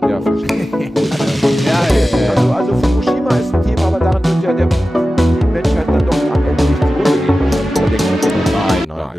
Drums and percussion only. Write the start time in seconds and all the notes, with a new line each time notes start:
0.49 finger snap
0.96 snare
1.04 snare
1.12 snare
1.19 snare
1.27 snare
1.35 snare
1.43 snare
1.51 snare
1.58 snare
1.66 snare
1.74 snare
1.82 snare
1.90 snare, crash
2.37 snare
2.84 snare
3.30 snare
3.77 snare
4.12 kick
4.24 snare
4.71 kick, snare
5.18 snare
5.41 kick
5.65 kick, snare
6.00 kick
6.12 snare
6.35 kick
6.59 snare
6.82 kick
7.05 snare
7.52 snare, closed hi-hat
7.76 closed hi-hat
7.87 kick
7.99 snare, closed hi-hat
8.22 closed hi-hat
8.46 kick, snare, closed hi-hat
8.69 kick, snare, closed hi-hat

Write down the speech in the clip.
Also Ja, verstehe. Gut, ja. Ja, okay, ja, ja, ja. Also, also Fukushima ist ein Thema, aber daran wird ja der, die Menschheit dann doch am Ende nicht zugrunde gehen wahrscheinlich. Oder denkst du schon? Nein, nein, Nein.